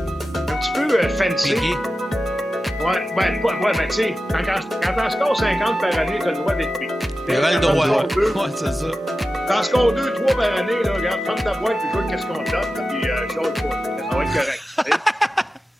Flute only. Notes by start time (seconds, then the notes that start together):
0.48 F#5
0.90 E5
1.03 C#5
1.57 B4
1.99 B4
2.12 C#5
2.66 E5
3.08 E5
4.85 F#5
5.26 A5
5.94 F5
6.48 E5
7.30 D5
9.21 F#5
9.62 E5
9.76 C#5
10.30 B4
10.85 E5
11.26 F#5
11.66 A5
12.08 F#5
12.35 E5
12.76 F#5
12.90 E5
13.58 F#5
13.99 A5